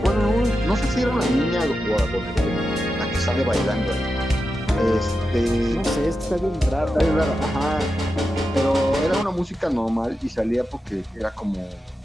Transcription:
<<
  \new Staff \with { instrumentName = "Grand piano" } { \time 6/8 \key aes \major \tempo 4. = 52 << { r2. | r2. | r2 <ees' c''>16 <aes' f''>16 <g' ees''>16 <ees' c''>16~ | <ees' c''>16 r2 r8. | } \\ { <bes f' aes' c''>4 r8 <bes f' aes' bes'>4 r8 | <bes ees' aes' des''>4 r8 <bes e' g' c''>4 r8 | <aes ees' f' ces'' c''>4 r8 <aes ees' f' c''>4 r8 | <aes ees' f' des''>4 r8 <g aes ees' f' des''>4 r8 | } >> }
  \new Staff \with { instrumentName = "Grand piano" } { \clef bass \time 6/8 \key aes \major aes,4. r4. | ees4. c4. | r2. | ees4. r4. | }
  \new Staff \with { instrumentName = "Clean electric guitar" } { \time 6/8 \key aes \major r2. | r2. | r2. | r4. r16 <aes f'>16 <bes g'>16 <aes f'>8. | }
  \new Staff \with { instrumentName = "Tonewheel organ" } { \time 6/8 \key aes \major << { r8 aes'4 bes'4. | des''4. c''4 r8 | r2. | r2. | } \\ { r8 <c' f'>4 <ees' f'>4. | <aes' bes'>4. g'4. | r2. | r2. | } >> }
  \new Staff \with { instrumentName = "Tonewheel organ" } { \time 6/8 \key aes \major <f bes c'>2. | <f aes des'>4. <g bes e'>4. | <aes ees' g'>4. r4. | <f aes des'>4. r4 <f aes des'>8 | }
  \new Staff \with { instrumentName = "Upright bass" } { \clef bass \time 6/8 \key aes \major aes,,4 bes,,4. d,8 | ees,4 f,8 c,4 e,,8 | f,,4 g,,4. d,8 | ees,4 f,4. g,,8 | }
  \new DrumStaff \with { instrumentName = "Drums" } \drummode { \time 6/8 <hh bd>8 hh8 hh8 <hh sn>8 hh8 <hh bd>8 | <hh bd>8 hh8 hh8 <hh sn>8 hh8 <hh bd>8 | <hh bd>8 hh8 hh8 <hh sn>8 hh8 <hh bd>8 | <bd sn>16 sn16 sn16 sn16 sn16 sn16 sn16 sn16 sn16 sn16 sn16 sn16 | }
>>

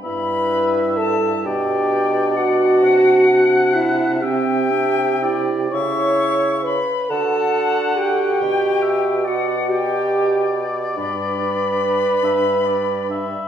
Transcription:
<<
  \new Staff \with { instrumentName = "Flute" } { \time 6/8 \key g \major \tempo 4. = 45 b''4 a''8 g''4 fis''8~ | fis''4 e''8 g''4. | cis'''4 b''8 a''4 g''8~ | g''4 fis''8 g''4 r8 |
b''2. | }
  \new Staff \with { instrumentName = "Oboe" } { \time 6/8 \key g \major e''4. d''4. | fis''4. e''8 e''8 d''8 | e''4 r8 fis''4. | g''8 e''8 d''8 d''4.~ |
d''4. e''8 d''8 e''8 | }
  \new Staff \with { instrumentName = "French horn" } { \time 6/8 \key g \major b'4 a'8 g'4 fis'8~ | fis'4 e'8 g'4. | cis''4 b'8 a'4 g'8~ | g'4 fis'8 g'4 r8 |
b'2. | }
  \new Staff \with { instrumentName = "Clarinet" } { \time 6/8 \key g \major e'4. d'4.~ | d'4. c'8 d'8 e'8 | e'4 r8 fis'4.~ | fis'4. g'4. |
d'8 d'8 d'8 d'8 d'8 d'8 | }
  \new Staff \with { instrumentName = "Bassoon" } { \clef bass \time 6/8 \key g \major g,4. b,4. | c2. | cis4 r8 d4. | b,2. |
g,4. g,4. | }
>>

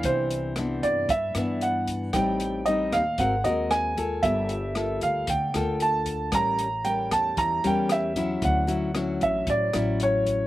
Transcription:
<<
  \new Staff \with { instrumentName = "Grand piano" } { \time 4/4 \key a \mixolydian \tempo 4 = 114 c''4. d''8 e''4 fis''4 | g''4 ees''8 f''8 fis''8 dis''8 gis''4 | e''4. f''8 g''4 a''4 | bes''4 g''8 a''8 bes''8 g''8 e''4 |
fis''4. e''8 d''4 cis''4 | }
  \new Staff \with { instrumentName = "Nylon-string guitar" } { \time 4/4 \key a \mixolydian << { <e d'>4 <e b d'>4 r8 <e b d'>4. | <g c' ees'>4 <g c' ees'>8 r8 <bis fis' ais'>8 <bis fis' ais'>4 <ais f' a'>8~ | <ais f' a'>4 <bes f' a'>4 r8 <bes f' a'>4. | <g bes cis'>8 r8 <g bes cis'>4. <g bes cis'>4 <fis cis' e'>8~ |
<fis cis' e'>8 <fis cis' e'>8 <fis cis' e'>4. <fis cis' e'>4. | } \\ { c2 g,2 | a,2 gis2 | g2 d2 | a,2 e2 |
d2 a,2 | } >> }
  \new Staff \with { instrumentName = "Upright bass" } { \clef bass \time 4/4 \key a \mixolydian c,4. g,8 g,8 g,4. | a,,4. ees,8 gis,,8 dis,4. | g,,4. d,8 d,8 d,4. | a,,4. e,8 e,8 e,4. |
d,4. a,,8 a,,8 a,,4. | }
  \new DrumStaff \with { instrumentName = "Drums" } \drummode { \time 4/4 <hh bd>8 hh8 <hh ss>8 <hh bd>8 <hh bd>8 <hh ss>8 hh8 <hh bd>8 | <hh bd ss>8 hh8 hh8 <hh bd ss>8 <hh bd>8 hh8 <hh ss>8 <hh bd>8 | <hh bd>8 hh8 <hh ss>8 <hh bd>8 <hh bd>8 <hh ss>8 hh8 <hh bd>8 | <hh bd ss>8 hh8 hh8 <hh bd ss>8 <hh bd>8 hh8 <hh ss>8 <hh bd>8 |
<hh bd>8 hh8 <hh ss>8 <hh bd>8 <hh bd>8 <hh ss>8 hh8 <hh bd>8 | }
>>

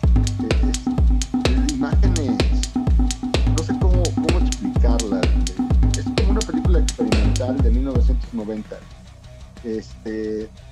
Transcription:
\new DrumStaff \with { instrumentName = "Drums" } \drummode { \time 4/4 \tempo 4 = 127 bd16 <cgho toml>16 hh16 cgho16 <bd sn>16 cgho16 hh16 cgho16 bd16 cgho16 hh16 cgho16 <bd sn>16 cgho16 hh16 cgho16 | bd16 <cgho toml>16 hh16 cgho16 <bd sn>16 cgho16 hh16 cgho16 bd16 cgho16 hh16 cgho16 <bd sn>16 <cgho toml>16 hh16 cgho16 | bd16 <cgho toml>16 hh16 cgho16 <bd sn>16 cgho16 hh16 cgho16 bd16 cgho16 hh16 cgho16 <bd sn>16 cgho16 hh16 cgho16 | bd16 <cgho toml>16 hh16 cgho16 <bd sn>16 cgho16 hh16 cgho16 bd16 cgho16 hh16 cgho16 <bd sn>16 <cgho toml>16 hh16 cgho16 |
bd8. bd16 r4 r4 r4 | }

